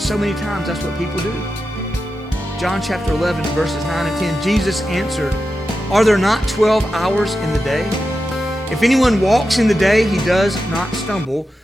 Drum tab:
CC |------------|x-----------|------------|------------|
RD |------------|--x-x-x-x-x-|x-x-x-x-x-x-|x-x-x-x-x-x-|
HH |x-x-x-x-x-x-|------------|------------|------------|
SD |------r-----|------o-----|------o-----|------o-----|
BD |o---------o-|o---o-------|o---o-----o-|o---o-------|

CC |------------|
RD |x-x-x-------|
HH |------------|
SD |------o-ooo-|
BD |o-----------|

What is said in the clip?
so many times that's what people do. John chapter 11, verses 9 and 10, Jesus answered, Are there not 12 hours in the day? If anyone walks in the day, he does not stumble,